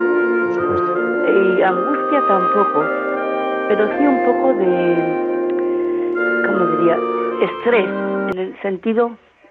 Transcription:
Already playing: D2 F4 A#4
0.06 D4
0.24 A#3
0.43 F3
0.58 D3 C5 D#5
0.78 F3
0.96 A#3 D5 F5
1.15 D4
1.32 A#3
1.52 F3
1.68 D#2 C4 G4 C5 D#5
2.81 D5 F5
3.16 D#5 G5
3.91 F4 F5 A5
4.66 D#5 G5
6.15 D2 A#3 D5 F5
6.54 C5 D#5
6.93 A#4 D5
7.30 A4 C5
7.69 D#2 G3 C4 G4 A#4
7.76 C5
7.84 A#4
7.92 C5
8.00 A#4
8.06 C5
8.15 A#4

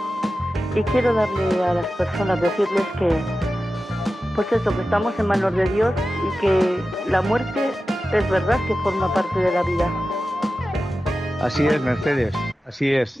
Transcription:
Already playing: G3 A3 C4 D#4 G4 C5
0.09 muted clean electric guitar stroke
0.23 muted clean electric guitar stroke, snare, clap, closed hi-hat
0.40 F1, muted clean electric guitar stroke
0.54 G1 G3 A3 C4 D#4, kick, open hi-hat
0.71 F#1 G4 A4 D#5, closed hi-hat
0.86 F1 F3 A3 C4 D4 G4 G#4 A4 C5 D#5, kick, closed hi-hat
0.95 D#4
1.04 muted clean electric guitar stroke
1.19 muted clean electric guitar stroke, open hi-hat
1.35 F1 G4 A4 D#5 F5
1.51 snare, clap, closed hi-hat
1.67 A1, muted clean electric guitar stroke
1.82 G4 A4 D#5, open hi-hat
1.99 F1, muted clean electric guitar stroke
2.13 A1 G3 A3 C4 D#4 F5, closed hi-hat
2.32 muted clean electric guitar stroke
2.45 G4 G#4 A4 D#5, open hi-hat
2.49 D#5
2.63 C5, muted clean electric guitar stroke, closed hi-hat
2.76 F4 C5, muted clean electric guitar stroke, snare, clap, closed hi-hat
2.94 F1, muted clean electric guitar stroke
3.09 C2 G3 A3 C4 D#4 D#5, kick, open hi-hat
3.26 B1 G4 A4 D#5, closed hi-hat
3.41 A#1 F3 G#3 C4 D4 G#4 C5 D5, kick, closed hi-hat
3.60 muted clean electric guitar stroke
3.74 muted clean electric guitar stroke, open hi-hat
3.90 A#1 G#4 C5 F5
4.05 snare, clap, closed hi-hat
4.22 D2, muted clean electric guitar stroke
4.37 G#4 C5 D5, open hi-hat
4.54 A#1, muted clean electric guitar stroke
4.69 A#2 F3 G#3 C4 D4, kick, closed hi-hat
4.86 F2, muted clean electric guitar stroke
5.01 G#4 C5 D5, open hi-hat
5.17 F2, muted clean electric guitar stroke, closed hi-hat
5.33 A#2, muted clean electric guitar stroke, snare, clap, closed hi-hat
5.50 A#1, muted clean electric guitar stroke
5.65 F3 G#3 C4 F4, kick, open hi-hat
5.81 F#1 G#4 C5 D5, closed hi-hat
5.96 F1 F3 A3 C4 D#4 G4 G#4 A4 C5 D#5, kick, closed hi-hat
6.14 muted clean electric guitar stroke
6.28 muted clean electric guitar stroke, open hi-hat
6.45 F1 G4 A4 D#5 F5
6.61 snare, clap, closed hi-hat
6.77 A1, muted clean electric guitar stroke
6.92 G4 A4 D#5, open hi-hat
7.09 F1, muted clean electric guitar stroke
7.23 A1 G3 A3 C4 D#4 F5, closed hi-hat
7.42 muted clean electric guitar stroke
7.56 G4 G#4 A4 D#5, open hi-hat
7.73 D#5, muted clean electric guitar stroke, closed hi-hat
7.88 F4 F5, muted clean electric guitar stroke, snare, clap, closed hi-hat
8.04 F1, muted clean electric guitar stroke
8.19 G1 G3 A3 C4 D#4 D#5, kick, open hi-hat
8.36 F#1 G4 A4 D#5, closed hi-hat
8.51 F1 G3 A3 C4 D#4 G4 A4 C5 D#5, kick, closed hi-hat
8.68 muted clean electric guitar stroke
8.84 muted clean electric guitar stroke, open hi-hat
9.00 F1 G4 A4 F5
9.16 snare, clap, closed hi-hat
9.32 A1, muted clean electric guitar stroke
9.47 G4 A4 D#5, open hi-hat
9.63 F1, muted clean electric guitar stroke
9.78 A1 G3 G#3 C4 D#4, kick, closed hi-hat
9.86 A3
9.95 muted clean electric guitar stroke
10.10 G4 A4 D#5, open hi-hat
10.26 muted clean electric guitar stroke, closed hi-hat
10.40 muted clean electric guitar stroke, snare, clap, closed hi-hat
10.58 F1, muted clean electric guitar stroke
10.73 G1 G3 A3 C4 F4 G4 A4 D#5, kick, open hi-hat
10.90 F#1, muted clean electric guitar stroke, closed hi-hat
11.05 F1 F3 A3 C4 D#4 G4 G#4 A4 D#5, kick, closed hi-hat
11.23 muted clean electric guitar stroke
11.38 muted clean electric guitar stroke, open hi-hat
11.54 F1 G4 A4 D#5 F5
11.70 snare, clap, closed hi-hat
11.87 A1, muted clean electric guitar stroke
12.01 G4 A4 D#5 F5, open hi-hat
12.18 F1, muted clean electric guitar stroke
12.33 A1 G3 A3 C4 F4 C5, closed hi-hat

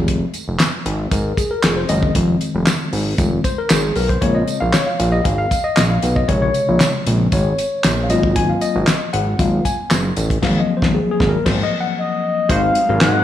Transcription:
Already playing: F1 D#3 G#3 C4 G#4
0.08 kick, closed hi-hat
0.34 closed hi-hat, tambourine
0.48 F1
0.60 snare, clap, closed hi-hat, tambourine
0.86 G#1, closed hi-hat
1.12 G#1 A#4, kick, closed hi-hat, tambourine
1.37 G#4, kick, closed hi-hat, tambourine
1.51 A#4
1.63 F1 G#4, snare, clap, closed hi-hat, tambourine
1.77 C5
1.89 F#1 D#3 G#3 C4 D#5, closed hi-hat, tambourine
2.03 kick
2.15 F1, kick, closed hi-hat, tambourine
2.41 closed hi-hat, tambourine
2.55 F1
2.67 snare, clap, closed hi-hat, tambourine
2.93 G#1, open hi-hat, tambourine
3.18 F1 D#3 G#3 C4, kick, closed hi-hat, tambourine
3.44 C5, kick, closed hi-hat, tambourine
3.58 A#4
3.70 G#1 G#4, snare, clap, closed hi-hat, tambourine
3.96 B1 A#4, open hi-hat, tambourine
4.09 C5, kick, closed hi-hat
4.21 A#1 C#3 G#3 C4 C#5, kick, closed hi-hat
4.35 D#5
4.47 closed hi-hat, tambourine
4.60 A#1 F5
4.73 C#5, snare, clap, closed hi-hat, tambourine
4.87 F5
4.99 A#1, closed hi-hat, tambourine
5.12 D#5
5.24 G#1 F5, kick, closed hi-hat, tambourine
5.38 F5
5.51 kick, closed hi-hat, tambourine
5.64 D#5
5.76 A#1 D#5, snare, clap, closed hi-hat, tambourine
5.90 F5
6.02 B1, closed hi-hat, tambourine
6.16 D#5, kick
6.28 A#1 C3 C#3 G#3 C#5, kick, closed hi-hat
6.42 C#5
6.54 closed hi-hat, tambourine
6.69 A#1
6.80 snare, clap, closed hi-hat, tambourine
7.06 A#1 C#3 G#3 C4, closed hi-hat, tambourine
7.32 G#1 C#5, kick, closed hi-hat, tambourine
7.58 closed hi-hat, tambourine
7.84 A#1, snare, clap, closed hi-hat, tambourine
8.04 F5
8.09 G#1 F#3 A#3 C4 F4 D#5, closed hi-hat, tambourine
8.23 kick
8.36 G#5, kick, closed hi-hat
8.49 F5
8.61 D#5, closed hi-hat, tambourine
8.75 G#1
8.87 snare, clap, closed hi-hat, tambourine
9.13 G#1 F#5, closed hi-hat
9.39 G#1 F#3 A#3 C4 F4 F5, kick, closed hi-hat, tambourine
9.65 G#5, kick, closed hi-hat, tambourine
9.91 F#1, snare, clap, closed hi-hat, tambourine
10.17 A1, closed hi-hat, tambourine
10.30 kick, closed hi-hat
10.42 G#1 F3 F#3 A#3 C4 F5, kick, snare, crash
10.60 D#5
10.77 C5
10.82 G#1, kick, snare
10.94 G#4
11.11 G#4
11.20 G#1, kick, snare
11.29 A#4
11.46 G#1 C5, kick, snare, crash
11.63 D#5
11.81 F#5
11.98 D#5
12.49 G#1 C3 F#3 G#3 C4 D#4 F#4 C5 F5, kick, closed hi-hat
12.75 closed hi-hat
12.88 G#1 G#3 C4 D#4 F#4 A#4
13.01 G#2 F#5, snare, clap, closed hi-hat

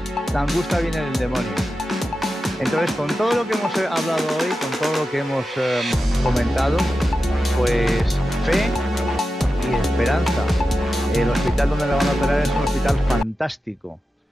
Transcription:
Already playing: F#3 A3 C#4 F#4 A4 C#5, riser
0.06 closed hi-hat
0.17 low woodblock
0.28 kick, closed hi-hat
0.49 snare, open hi-hat
0.71 kick, snare, closed hi-hat
0.93 closed hi-hat
1.15 kick, closed hi-hat
1.36 snare, closed hi-hat
1.58 kick, snare, closed hi-hat
1.80 closed hi-hat, low woodblock
1.91 snare
2.02 kick, closed hi-hat
2.13 low woodblock
2.23 snare, open hi-hat, low woodblock
2.45 B3, kick, snare, closed hi-hat
2.67 snare, closed hi-hat
2.78 low woodblock
2.89 kick, snare, closed hi-hat
3.10 snare, closed hi-hat
3.32 kick, snare, closed hi-hat, low woodblock
3.54 snare, closed hi-hat
3.65 low woodblock
3.75 kick, snare, closed hi-hat
3.97 snare, open hi-hat
4.19 kick, snare, closed hi-hat
4.30 snare
4.41 snare, closed hi-hat
4.52 snare, low woodblock
4.62 kick, snare, closed hi-hat
4.74 snare
4.84 snare, closed hi-hat
4.95 snare
5.06 reverse cymbal
5.93 F#1 F#3 A3 C#4 F#4, kick, closed hi-hat, crash, impact
6.08 C#5
6.15 A4, closed hi-hat
6.26 low woodblock
6.36 C#2, closed hi-hat
6.58 C#2, closed hi-hat
6.80 snare, closed hi-hat, low woodblock
7.02 kick, snare, closed hi-hat
7.11 A5, low woodblock
7.23 C#2, closed hi-hat
7.45 open hi-hat
7.67 F#1, closed hi-hat
7.89 snare, closed hi-hat
8.00 kick
8.10 F#1, closed hi-hat
8.32 closed hi-hat
8.54 snare, closed hi-hat
8.76 C#2, closed hi-hat, low woodblock
8.97 closed hi-hat
9.08 low woodblock
9.19 open hi-hat, low woodblock
9.41 F#1, kick, closed hi-hat
9.62 closed hi-hat
9.73 low woodblock
9.84 C#2, closed hi-hat
10.06 C#2, closed hi-hat
10.28 snare, closed hi-hat, low woodblock
10.49 kick, snare, closed hi-hat
10.60 low woodblock
10.71 C#2, closed hi-hat
10.93 open hi-hat
11.15 F#1, closed hi-hat
11.36 snare, closed hi-hat
11.47 kick, low woodblock
11.58 A1, closed hi-hat
11.80 closed hi-hat
11.91 F#1
12.02 A1, snare, closed hi-hat
12.23 F#1, closed hi-hat, low woodblock
12.45 F#1, closed hi-hat
12.56 low woodblock
12.67 F#1, open hi-hat, low woodblock
12.89 F#1 F5, kick, closed hi-hat
13.10 A3 C#4 F#4, closed hi-hat

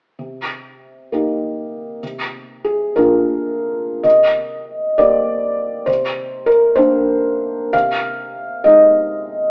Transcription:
0.19 C3
1.12 A#3 D#4 G4
2.03 C3
2.64 G#4
2.96 A#3 D4 F4 A#4
4.03 C3 D#5
4.98 A#3 C4 G4 D5
5.86 C3 C5
6.46 A#4
6.75 A#3 C4 D4 C5
7.73 C3 F5
8.64 G#3 C4 D#4 D#5

